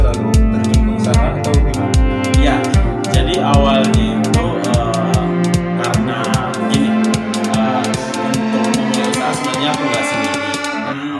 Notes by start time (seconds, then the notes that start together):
Already playing: G2 A#2 G3 C4 D4 F4 G4 A4 F5, riser
0.04 G2
0.14 A3, closed hi-hat
0.34 kick, closed hi-hat
0.64 closed hi-hat
0.74 kick, closed hi-hat
1.04 closed hi-hat
1.14 A#3, kick, closed hi-hat
1.24 D3
1.34 D3
1.44 A#3, closed hi-hat
1.54 D3, kick, closed hi-hat
1.64 D3
1.74 C4, closed hi-hat
1.94 kick, closed hi-hat
2.24 closed hi-hat
2.34 kick, closed hi-hat
2.64 closed hi-hat
2.74 A#2 F3 G3 C4 D4 G4, kick, closed hi-hat
2.84 A#2
2.94 A#2
3.04 G3, closed hi-hat
3.14 A#2, kick, closed hi-hat
3.24 A#2
3.34 A3, closed hi-hat
3.54 kick, closed hi-hat
3.84 closed hi-hat
3.94 kick, closed hi-hat
4.24 closed hi-hat
4.34 A#3, kick, closed hi-hat
4.44 A#2
4.54 A#2
4.64 A3, closed hi-hat
4.74 A#2, kick, closed hi-hat
4.84 A#2
4.94 F3, closed hi-hat
5.14 kick, closed hi-hat
5.44 closed hi-hat
5.54 kick, closed hi-hat
5.84 closed hi-hat
5.94 A2 A3 C4 F4 C5, kick, closed hi-hat
6.00 C3 C4
6.14 C3
6.24 A3, closed hi-hat
6.34 C3 A4, kick, closed hi-hat
6.44 C3
6.50 A3 A5, closed hi-hat
6.74 kick, closed hi-hat
7.04 closed hi-hat
7.14 kick, closed hi-hat
7.34 open hi-hat
7.44 closed hi-hat
7.54 A3, kick, closed hi-hat
7.64 C3
7.74 C3
7.84 A3, closed hi-hat
7.94 C3, kick, closed hi-hat
8.04 C3
8.14 A3, closed hi-hat
8.34 kick, closed hi-hat
8.64 closed hi-hat
8.74 kick, closed hi-hat
8.94 open hi-hat
9.04 closed hi-hat
9.14 D#3 C4 C5, kick, closed hi-hat
9.24 D#3
9.34 D#3, kick
9.44 C4, closed hi-hat
9.54 D#3, kick, closed hi-hat
9.64 D#3
9.74 D4, kick, closed hi-hat
9.94 kick, closed hi-hat
10.14 kick
10.24 closed hi-hat
10.34 kick, closed hi-hat
10.54 kick, open hi-hat
10.64 closed hi-hat
10.74 A3
10.84 A2